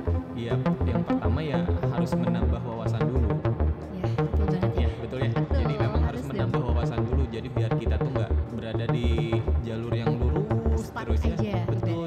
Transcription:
0.07 0.18 F2 medium
0.51 0.62 C3 medium
0.66 0.73 F3 loud
0.80 0.92 F2 medium
0.95 1.02 F3 medium
1.10 1.17 C4 medium
1.24 1.36 F2 medium
1.54 1.65 F3 medium
1.68 1.76 F2 medium
1.83 1.90 C3 medium
1.97 2.05 F3 medium
2.12 2.24 F3 medium
2.27 2.38 F3 medium
2.42 2.53 D#2 medium
2.86 2.97 A#2 medium
3.00 3.08 D#3 loud
3.15 3.27 D#2 medium
3.30 3.38 D#3 medium
3.45 3.52 A#2 loud
3.59 3.71 D#2 medium
4.04 4.15 A#2 medium
4.18 4.26 D#3 loud
4.33 4.44 D#2 medium
4.48 4.55 D#3 medium
4.62 4.70 A#2 loud
4.77 4.88 D#2 medium
5.21 5.33 A#2 medium
5.36 5.44 D#3 loud
5.50 5.62 D#2 medium
5.65 5.73 D#3 medium
5.80 5.87 A#2 loud
5.94 6.06 D#2 medium
6.39 6.50 A#2 medium
6.54 6.61 D#3 loud
6.68 6.79 D#2 medium
6.83 6.90 D#3 medium
6.97 7.05 A#2 medium
7.12 7.24 D#2 medium
7.56 7.68 A#2 medium
7.71 7.79 D#3 loud
7.86 7.97 D#2 medium
8.01 8.08 D#3 medium
8.15 8.23 A#2 loud
8.30 8.41 D#2 medium
8.74 8.85 A#2 medium
8.89 8.96 D#3 loud
9.03 9.15 D#2 medium
9.18 9.26 D#3 medium
9.32 9.40 A#2 loud
9.47 9.59 D#2 medium
9.92 10.03 A#2 medium
10.06 10.14 D#3 loud
10.21 10.32 D#2 medium
10.36 10.43 D#3 medium
10.50 10.58 A#2 loud
10.65 10.77 D#2 medium
11.09 11.21 D#2 medium
11.24 11.29 D#2 medium
11.39 11.43 A#2 medium
11.53 11.65 A#2 medium
11.68 11.80 A#2 medium
11.83 11.94 A#2 medium

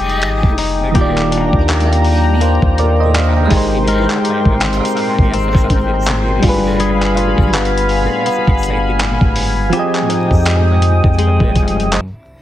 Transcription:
0.00 0.24 F1 medium
0.00 0.95 F3 medium
0.00 0.96 G3 medium
0.00 0.97 G#3 medium
0.00 1.03 G#3 medium
0.00 0.58 D#4 medium
0.00 0.96 D#4 medium
0.00 0.95 G4 medium
0.00 0.18 D#5 medium
0.00 0.92 G5 medium
0.00 0.90 G#5 medium
0.00 0.92 D#6 medium
0.09 closed hi-hat soft
0.22 0.42 G#1 medium
0.22 finger snap loud
0.22 closed hi-hat medium
0.43 0.93 F1 loud
0.43 kick medium
0.58 1.31 D#4 medium
0.58 open hi-hat medium
0.91 1.51 D#1 loud
0.91 3.45 D#3 medium
0.91 3.51 D#3 medium
0.91 3.46 A#3 medium
0.91 3.48 D4 medium
0.91 3.48 G5 medium
0.91 3.48 A#5 medium
0.91 kick loud
0.91 closed hi-hat medium
0.95 3.48 F4 medium
0.95 3.88 G4 medium
0.95 3.49 G4 medium
1.01 2.41 D5 medium
1.18 clap medium
1.32 3.59 D4 medium
1.32 closed hi-hat medium
1.53 2.59 D#2 loud
1.53 kick medium
1.68 2.41 A#3 medium
1.68 clap loud
1.68 closed hi-hat soft
1.80 closed hi-hat medium
1.93 closed hi-hat medium
2.04 open hi-hat medium
2.41 3.91 A#3 medium
2.41 2.77 C5 medium
2.41 closed hi-hat medium
2.62 3.47 D#2 medium
2.62 kick loud
2.78 2.99 A#4 medium
2.78 2.99 D5 medium
2.78 closed hi-hat medium
3.00 3.14 C5 medium
3.00 3.14 D#5 medium
3.14 3.35 D5 medium
3.14 3.35 F5 medium
3.14 clap loud
3.14 closed hi-hat medium
3.37 3.71 D#5 medium
3.37 3.71 G5 medium
3.47 6.38 G#3 medium
3.47 3.87 G#3 medium
3.47 6.39 D#4 medium
3.47 6.40 A#4 medium
3.47 6.40 G5 medium
3.47 6.41 C6 medium
3.47 kick loud
3.47 open hi-hat medium
3.51 4.07 G#1 loud
3.51 6.40 G4 medium
3.51 6.41 A#4 medium
3.57 6.42 C5 medium
3.88 6.43 G#3 medium
3.88 6.52 A#4 medium
3.88 closed hi-hat medium
4.10 clap medium
4.24 6.83 G4 medium
4.24 closed hi-hat medium
4.45 4.81 G#1 loud
4.45 kick medium
4.60 5.32 C4 medium
4.60 clap loud
4.60 closed hi-hat soft
4.73 closed hi-hat medium
4.85 closed hi-hat medium
4.97 open hi-hat medium
5.19 5.54 G#1 loud
5.19 kick medium
5.34 6.52 C4 medium
5.34 closed hi-hat medium
5.55 6.40 G#1 loud
5.55 kick loud
5.70 kick medium
5.70 closed hi-hat medium
6.06 clap loud
6.06 closed hi-hat medium
6.40 9.30 G3 medium
6.40 6.79 G3 medium
6.40 9.31 D4 medium
6.40 9.69 F5 medium
6.40 12.01 G#5 medium
6.40 9.69 B5 medium
6.40 kick loud
6.40 open hi-hat medium
6.44 7.34 G1 loud
6.44 9.32 F4 medium
6.44 9.34 G#4 medium
6.49 9.35 B4 medium
6.80 9.76 G3 medium
6.80 9.76 G#4 medium
6.80 closed hi-hat medium
7.02 clap medium
7.17 9.73 F4 medium
7.17 closed hi-hat medium
7.38 8.08 G1 loud
7.38 kick medium
7.53 8.25 B3 medium
7.53 clap loud
7.53 closed hi-hat soft
7.65 closed hi-hat medium
7.78 closed hi-hat medium
7.89 open hi-hat medium
8.26 9.81 B3 medium
8.26 closed hi-hat medium
8.47 9.18 G1 loud
8.47 kick loud
8.63 closed hi-hat medium
8.99 clap loud
8.99 closed hi-hat medium
9.21 9.71 G1 loud
9.21 kick loud
9.36 open hi-hat medium
9.70 12.01 F3 medium
9.70 12.01 C4 medium
9.70 12.01 G4 medium
9.70 12.01 G5 medium
9.70 12.01 D#6 medium
9.70 closed hi-hat medium
9.74 12.01 G4 medium
9.74 12.01 G#4 medium
9.79 11.91 D#5 medium
9.95 clap medium
10.09 12.01 D#4 medium
10.09 closed hi-hat medium
10.31 11.01 F2 loud
10.31 kick medium
10.46 11.18 G#3 medium
10.46 clap loud
10.46 closed hi-hat medium
10.82 closed hi-hat medium
11.04 11.39 F2 loud
11.04 kick medium
11.19 12.01 G#3 medium
11.19 closed hi-hat medium
11.40 11.55 F1 loud
11.40 kick medium
11.56 11.95 F1 loud
11.56 kick medium
11.56 closed hi-hat medium
11.68 closed hi-hat medium
11.80 closed hi-hat soft
11.92 12.01 G#1 medium
11.92 12.01 C5 medium
11.92 12.01 D#5 medium
11.92 clap loud
11.92 closed hi-hat medium

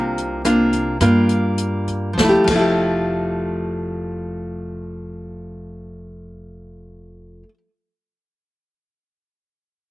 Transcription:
0.00 0.97 C2 medium
0.00 0.98 C3 medium
0.00 0.41 A#3 medium
0.00 0.41 D4 medium
0.00 0.41 F4 medium
0.18 closed hi-hat soft
0.45 0.96 A#3 medium
0.45 0.96 D4 medium
0.45 0.97 F4 medium
0.45 cross-stick soft
0.45 closed hi-hat soft
0.73 kick soft
0.73 closed hi-hat soft
1.01 2.14 G2 medium
1.01 2.13 G3 soft
1.01 2.13 A#3 medium
1.01 2.13 D4 soft
1.01 2.13 F4 medium
1.01 kick medium
1.01 cross-stick soft
1.01 closed hi-hat soft
1.29 closed hi-hat soft
1.58 closed hi-hat soft
1.88 kick soft
1.88 closed hi-hat soft
2.13 2.44 F3 soft
2.18 2.35 F1 medium
2.18 2.49 A3 medium
2.18 kick medium
2.18 snare medium
2.24 2.47 E4 medium
2.29 2.47 G4 medium
2.44 7.42 F1 medium
2.44 7.43 F3 soft
2.44 kick medium
2.44 crash medium
2.50 7.48 A3 medium
2.55 7.54 E4 medium
2.55 7.58 G4 medium

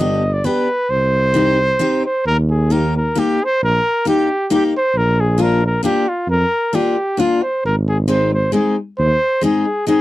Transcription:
0.00 0.43 G1 medium
0.00 0.21 B3 medium
0.00 0.22 D4 medium
0.00 0.22 G4 medium
0.00 0.35 D#5 medium
0.33 0.47 D5 medium
0.44 0.67 B3 medium
0.44 0.67 D4 medium
0.44 0.68 G4 medium
0.44 0.92 B4 medium
0.90 1.79 C2 medium
0.90 2.05 C5 loud
1.34 1.57 C4 medium
1.34 1.57 D#4 medium
1.34 1.58 G4 medium
1.79 2.02 C4 medium
1.79 2.03 D#4 medium
1.79 2.03 G4 medium
2.06 2.25 C5 medium
2.26 3.14 D#2 medium
2.26 2.37 A#4 loud
2.51 2.73 G#4 medium
2.70 2.93 A#3 medium
2.70 2.93 D#4 medium
2.70 2.94 G4 medium
2.70 2.96 A#4 loud
2.97 3.20 A#4 medium
3.15 3.38 A#3 medium
3.15 3.38 D#4 medium
3.15 3.39 G4 medium
3.15 3.46 G4 loud
3.44 3.63 C5 loud
3.62 3.78 A#1 medium
3.62 4.04 A#4 loud
4.05 4.27 A#3 medium
4.05 4.28 D#4 soft
4.05 4.28 G4 medium
4.05 4.49 G4 medium
4.50 4.72 A#3 medium
4.50 4.72 D#4 medium
4.50 4.73 G4 medium
4.50 4.64 G4 medium
4.77 4.99 C5 loud
4.95 5.82 A#1 medium
4.95 5.22 A#4 loud
5.20 5.43 G#4 medium
5.38 5.60 A#3 medium
5.38 5.60 D4 medium
5.38 5.61 F4 medium
5.38 5.64 A#4 loud
5.66 5.84 A#4 medium
5.83 6.05 A#3 medium
5.83 6.05 D4 medium
5.83 6.06 F4 medium
5.83 6.10 G4 loud
6.09 6.29 F4 medium
6.27 6.44 F2 medium
6.27 6.76 A#4 loud
6.73 6.95 A#3 medium
6.73 6.95 D4 medium
6.73 6.96 F4 medium
6.73 7.21 G4 medium
7.17 7.40 A#3 medium
7.17 7.40 D4 medium
7.17 7.44 F4 medium
7.17 7.41 F4 medium
7.42 7.64 C5 medium
7.64 8.52 G#1 medium
7.64 7.76 A#4 medium
7.89 7.98 G#4 medium
8.08 8.30 G#3 medium
8.08 8.31 C4 medium
8.08 8.31 D#4 medium
8.08 8.32 C5 medium
8.34 8.53 C5 medium
8.52 8.75 G#3 medium
8.52 8.75 C4 medium
8.52 8.76 D#4 medium
8.52 8.76 G#4 medium
8.98 9.14 D#2 medium
8.98 9.40 C5 loud
9.41 9.64 G#3 medium
9.41 9.64 C4 medium
9.41 9.65 D#4 medium
9.41 9.85 G#4 medium
9.87 10.01 G#3 medium
9.87 10.01 C4 medium
9.87 10.01 D#4 medium
9.87 10.01 G#4 medium

